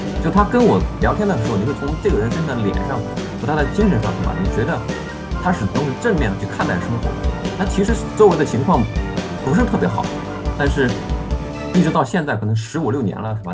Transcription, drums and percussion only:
0.06 snare medium
0.16 kick medium
0.16 open hi-hat medium
0.37 kick loud
0.37 open hi-hat medium
0.59 snare loud
0.59 open hi-hat medium
0.80 kick loud
0.80 open hi-hat medium
1.02 kick loud
1.02 open hi-hat medium
1.24 open hi-hat medium
1.36 snare soft
1.44 snare loud
1.44 open hi-hat medium
1.66 snare soft
1.66 open hi-hat medium
1.88 kick medium
1.88 open hi-hat medium
2.09 kick loud
2.09 open hi-hat medium
2.31 snare loud
2.31 open hi-hat medium
2.52 open hi-hat medium
2.74 kick loud
2.74 open hi-hat medium
2.96 open hi-hat medium
3.16 snare loud
3.16 open hi-hat medium
3.38 snare soft
3.38 open hi-hat medium
3.59 kick loud
3.59 open hi-hat medium
3.80 kick loud
3.80 open hi-hat medium
4.02 snare loud
4.02 open hi-hat medium
4.24 kick loud
4.24 open hi-hat medium
4.45 kick loud
4.45 open hi-hat medium
4.68 open hi-hat medium
4.88 snare loud
4.88 open hi-hat medium
5.09 open hi-hat medium
5.31 kick loud
5.31 open hi-hat medium
5.54 open hi-hat medium
5.75 snare loud
5.75 open hi-hat medium
5.97 open hi-hat medium
6.18 kick loud
6.18 open hi-hat medium
6.40 open hi-hat medium
6.51 snare soft
6.60 snare loud
6.60 open hi-hat medium
6.82 open hi-hat medium
7.03 kick loud
7.03 open hi-hat medium
7.23 kick loud
7.23 open hi-hat medium
7.44 snare loud
7.44 open hi-hat medium
7.66 kick loud
7.66 open hi-hat medium
7.88 kick loud
7.88 open hi-hat medium
8.09 open hi-hat medium
8.31 snare loud
8.31 open hi-hat medium
8.52 open hi-hat medium
8.73 kick medium
8.73 open hi-hat medium
8.96 kick loud
8.96 open hi-hat medium
9.17 snare loud
9.17 open hi-hat medium
9.38 open hi-hat medium
9.59 kick loud
9.59 open hi-hat medium
9.81 open hi-hat medium
9.93 snare soft
10.03 snare loud
10.03 open hi-hat medium
10.25 open hi-hat medium
10.45 kick loud
10.45 open hi-hat medium
10.67 kick loud
10.67 open hi-hat medium
10.88 snare loud
10.88 open hi-hat medium
11.10 kick loud
11.10 open hi-hat medium
11.31 kick loud
11.31 open hi-hat medium
11.53 open hi-hat medium
11.74 snare loud
11.74 open hi-hat medium

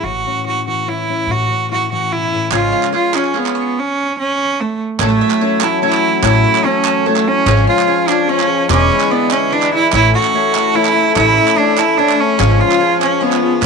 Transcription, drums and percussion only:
2.52 clap loud
2.83 clap medium
2.95 clap soft
3.14 clap medium
3.25 clap soft
3.35 clap soft
3.46 clap medium
5.00 clap loud
5.10 clap soft
5.30 clap medium
5.61 clap loud
5.93 clap medium
6.24 clap loud
6.55 clap medium
6.85 clap loud
7.16 clap medium
7.47 clap loud
7.58 clap soft
7.79 clap medium
8.09 clap medium
8.40 clap medium
8.70 clap loud
8.80 clap soft
8.91 clap soft
9.00 clap medium
9.31 clap loud
9.52 clap soft
9.62 clap medium
9.93 clap loud
10.03 clap soft
10.23 clap medium
10.55 clap loud
10.85 clap medium
11.16 clap loud
11.27 clap soft
11.48 clap medium
11.78 clap loud
12.09 clap medium
12.40 clap loud
12.51 clap soft
12.72 clap medium
13.02 clap medium
13.32 clap medium

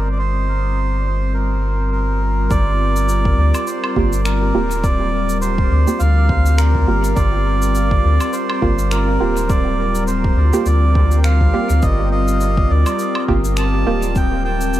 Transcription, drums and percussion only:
2.51 kick loud
2.51 cabasa soft
2.96 cabasa medium
3.09 cabasa soft
3.25 kick loud
3.55 cabasa medium
3.55 low woodblock medium
3.67 cabasa soft
3.84 low woodblock medium
3.96 kick medium
4.13 cabasa medium
4.25 finger snap medium
4.25 cabasa soft
4.71 cabasa medium
4.84 kick loud
4.84 cabasa soft
5.29 cabasa medium
5.42 cabasa soft
5.58 kick loud
5.88 cabasa medium
6.00 cabasa soft
6.29 kick loud
6.46 cabasa medium
6.58 finger snap medium
6.58 cabasa soft
6.75 kick medium
7.04 cabasa medium
7.17 kick loud
7.17 cabasa soft
7.62 cabasa medium
7.75 cabasa soft
7.91 kick loud
8.21 cabasa medium
8.21 low woodblock medium
8.33 cabasa soft
8.50 low woodblock medium
8.62 kick medium
8.79 cabasa medium
8.91 finger snap loud
8.91 cabasa soft
9.37 cabasa medium
9.49 kick loud
9.49 cabasa soft
9.95 cabasa soft
10.08 cabasa soft
10.24 kick loud
10.53 cabasa medium
10.66 cabasa soft
10.95 kick loud
11.11 cabasa medium
11.24 finger snap medium
11.24 cabasa soft
11.41 kick medium
11.70 cabasa medium
11.82 kick loud
11.82 cabasa soft
12.28 cabasa soft
12.41 cabasa soft
12.57 kick loud
12.86 cabasa soft
12.86 low woodblock medium
12.99 cabasa soft
13.15 low woodblock medium
13.28 kick medium
13.44 cabasa soft
13.57 finger snap medium
13.57 cabasa soft
14.03 cabasa soft
14.16 kick loud
14.16 cabasa soft
14.61 cabasa soft
14.74 cabasa soft

